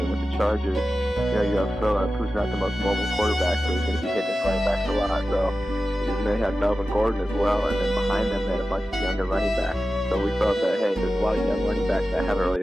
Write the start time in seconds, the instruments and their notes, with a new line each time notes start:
Already playing: sub bass C#2, nylon-string guitar F#2 F#3 F#4, upright piano F#3 C#4, violin F#5, tonewheel organ F#5 A#5 C#6
0.33 nylon-string guitar F#4, upright piano F#4
0.75 violin B4, upright piano C#5
1.16 sub bass B1, nylon-string guitar B2, upright piano B3, tonewheel organ B4 C#5
1.56 nylon-string guitar C#4 D4 F#4, upright piano F#4
1.77 sub bass A1
1.98 upright piano B3
2.39 sub bass B1, upright piano F#4, violin F#5
2.80 upright piano B3, nylon-string guitar D4
3.21 sub bass D2, upright piano F#4
3.63 upright piano B3, nylon-string guitar F#4
4.03 nylon-string guitar C#4, upright piano F#4, violin E5
4.42 sub bass G1, nylon-string guitar G2, tonewheel organ G4 D5 B5
4.46 upright piano G3
4.84 nylon-string guitar B3 D4 G4, upright piano D4, violin D5
5.06 sub bass A1
5.28 upright piano G4, violin B4
5.67 sub bass G1, upright piano D4
6.07 nylon-string guitar D4, upright piano G4
6.48 sub bass G1, upright piano D4
6.88 nylon-string guitar G4, upright piano G4
7.29 nylon-string guitar B3, upright piano D4, violin B4
7.70 sub bass G1, upright piano G3, nylon-string guitar G3, tonewheel organ E5
8.11 nylon-string guitar B3 E4 G4, upright piano E4
8.31 sub bass F#1
8.51 upright piano G4
8.92 sub bass G1, upright piano E4, violin F#5
9.32 nylon-string guitar E4, upright piano G4, violin E5
9.73 sub bass B1, upright piano E4, violin C#5
10.14 nylon-string guitar G4, upright piano G4, violin B4
10.56 nylon-string guitar B3, upright piano E4
10.96 sub bass F#1, nylon-string guitar F#2, upright piano F#3, tonewheel organ A#4 F#5 C#6, violin A#4
11.36 nylon-string guitar A#3 C#4 F#4, upright piano C#4
11.58 sub bass G1
11.79 upright piano F#3
12.18 sub bass F#1, upright piano C#4